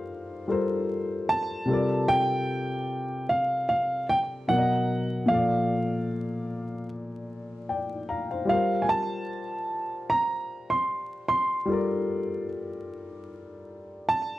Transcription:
Already playing: G3 F4 A4 A#4 C5 F5
0.48 G3 F4 A4 A#4
0.52 C5
1.29 A5
1.65 C3 G3 F4
1.70 A4 A#4 D5
2.08 G5
3.29 F5
3.69 F5
4.09 G5
4.48 B2 F#3 A#4 F#5
4.52 D5
4.58 D#5
5.26 A#2 F3 F5
5.31 A4 D5
7.69 D5 G5
8.09 F5 A#5
8.31 C5 F5
8.45 G3 F4 G4
8.49 A#4 C5 F5
8.82 G#5
8.89 A5
10.10 A#5
10.70 C6
11.28 C6
11.65 G3 F4
11.70 A4 A#4 D5
14.09 A5

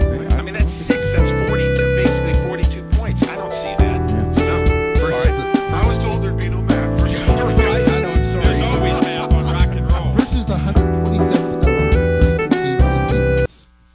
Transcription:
Already playing: E1 E3 G3 D4 F#4 G4 D5
0.01 kick, closed hi-hat
0.30 kick, closed hi-hat
0.60 kick, closed hi-hat
0.90 B4, snare, closed hi-hat
1.04 G1
1.17 C2 E3 C4 D4 A4 B4, kick, closed hi-hat
1.47 C2 B4, closed hi-hat
1.76 B4, closed hi-hat
2.05 E3 C4 D4 A4, snare, closed hi-hat
2.33 kick, closed hi-hat
2.63 kick, closed hi-hat
2.92 muted fingered electric bass stroke, kick, snare, closed hi-hat
3.07 B1
3.22 F#4 B4, snare, closed hi-hat
3.36 A4 D5
3.50 B4 E5, open hi-hat
3.65 D5 G5
3.78 E1 E3 G3 D4 F#4, kick, closed hi-hat
4.08 closed hi-hat
4.36 E3 G3 D4 F#4 A4, snare, closed hi-hat
4.66 A4, kick, closed hi-hat
4.95 B4, kick, closed hi-hat
5.25 G4, kick, closed hi-hat
5.54 snare, closed hi-hat
5.69 G1
5.82 A1 E3 A3 C4 G4, kick, closed hi-hat
6.12 A1, closed hi-hat
6.41 closed hi-hat
6.69 E3 A3 C4 D4, snare, closed hi-hat
6.98 kick, closed hi-hat
7.27 B1 D3 A3 B3 F#4, kick, closed hi-hat
7.43 A1
7.57 A4, kick, snare, closed hi-hat
7.72 B1 B4
7.87 D2 A4, snare, closed hi-hat
8.04 F#4
8.15 A1, kick, closed hi-hat
8.43 B1 D3 A3 B3 F#4, kick, closed hi-hat
8.72 D3 A3 B3 E4, closed hi-hat
8.81 F#4
9.02 snare, closed hi-hat
9.18 muted fingered electric bass stroke
9.30 D2, kick, open hi-hat
9.60 B1, kick, closed hi-hat
9.89 kick, closed hi-hat
10.04 C2
10.19 snare, closed hi-hat
10.32 kick
10.47 D2, closed hi-hat
10.75 E2 E3 G3 B3 D4 F#4, kick, closed hi-hat
11.05 closed hi-hat
11.19 E3 G3 B3 D4 F#4
11.34 snare, closed hi-hat
11.63 muted fingered electric bass stroke, kick, closed hi-hat
11.67 A4
11.77 D2 E3 G3 B3 D4 G4
11.92 E2 B4, kick, closed hi-hat
12.21 E2, kick, snare, closed hi-hat
12.38 A4
12.51 F#4, snare, closed hi-hat
12.79 C2 D#3 B3 C4 D4 G4, kick, closed hi-hat
12.85 E3
13.08 C2 B4, closed hi-hat
13.37 closed hi-hat

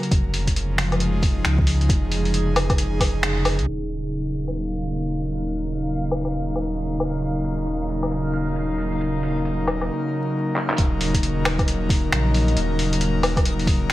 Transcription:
Already playing: C#3 F#3 A#3 F#4 A#4
0.03 closed hi-hat
0.11 F1 C#3, kick, closed hi-hat
0.30 F3, open hi-hat
0.47 kick, closed hi-hat
0.53 G#3, closed hi-hat
0.78 finger snap, open hi-hat
0.91 D#4, closed hi-hat, low woodblock
1.00 closed hi-hat
1.22 kick, open hi-hat
1.45 C#2, finger snap, closed hi-hat
1.58 kick
1.67 open hi-hat
1.74 G#4
1.81 closed hi-hat
1.89 F1, kick, closed hi-hat
2.12 open hi-hat
2.25 open hi-hat
2.34 closed hi-hat
2.56 open hi-hat, low woodblock
2.69 kick, closed hi-hat, low woodblock
2.78 F1, closed hi-hat
3.00 kick, open hi-hat, low woodblock
3.23 finger snap, closed hi-hat
3.45 open hi-hat, low woodblock
3.59 C#2, closed hi-hat
3.68 D#1 F5
3.85 F#3 A#4
3.90 open hi-hat
4.03 closed hi-hat
4.12 A#3, closed hi-hat
4.34 open hi-hat
4.48 low woodblock
4.56 closed hi-hat
4.78 open hi-hat
5.01 closed hi-hat
5.22 open hi-hat
5.36 closed hi-hat
5.45 closed hi-hat
5.67 open hi-hat
5.81 open hi-hat
5.89 closed hi-hat
6.11 open hi-hat, low woodblock
6.25 closed hi-hat, low woodblock
6.33 closed hi-hat
6.56 open hi-hat, low woodblock
6.77 closed hi-hat
7.00 open hi-hat, low woodblock
7.13 closed hi-hat
7.22 closed hi-hat
7.44 open hi-hat
7.58 closed hi-hat
7.67 closed hi-hat
7.89 open hi-hat
8.03 closed hi-hat, low woodblock
8.11 closed hi-hat
8.34 open hi-hat
8.56 closed hi-hat
8.78 open hi-hat
8.92 closed hi-hat
9.01 closed hi-hat
9.23 open hi-hat
9.37 open hi-hat
9.45 closed hi-hat
9.67 open hi-hat, low woodblock
9.81 closed hi-hat, low woodblock
10.56 clap
10.70 clap
10.78 D#1 D#5, kick, closed hi-hat
11.01 open hi-hat
11.14 kick, closed hi-hat
11.23 closed hi-hat
11.45 finger snap, open hi-hat, low woodblock
11.59 kick, closed hi-hat, low woodblock
11.68 closed hi-hat
11.89 kick, open hi-hat
12.12 A#1, finger snap, closed hi-hat
12.34 open hi-hat
12.48 closed hi-hat
12.56 D#1, closed hi-hat
12.79 open hi-hat
12.93 closed hi-hat
13.01 closed hi-hat
13.23 open hi-hat, low woodblock
13.36 kick, closed hi-hat, low woodblock
13.45 closed hi-hat
13.59 open hi-hat
13.67 kick, open hi-hat

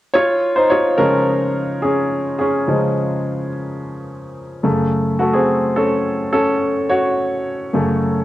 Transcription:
0.14 F4 C#5
0.56 D#4 C5
0.70 F4 C#5
0.98 C#3 F3 G#3 C#4 A#4
1.82 C#4 G#4
2.39 C#4 G#4
2.67 C#3 F3 G#3
4.63 F#2 C#3 A3
5.19 A3 F#4
5.33 C4 G#4
5.76 C#4 A4
6.33 C#4 A4
6.89 F#4 C#5
7.73 F#2 C#3 A3

